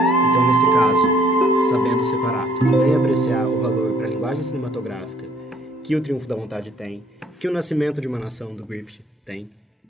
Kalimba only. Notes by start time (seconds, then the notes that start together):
Already playing: F3 C4
0.66 A4
1.03 C4
1.41 G4
2.61 C3 C4
2.65 E4 G4
2.73 C5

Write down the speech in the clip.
Então, nesse caso, sabendo separar, tudo bem apreciar o valor para a linguagem cinematográfica que o Triunfo da Vontade tem, que o Nascimento de uma Nação do Griffith tem,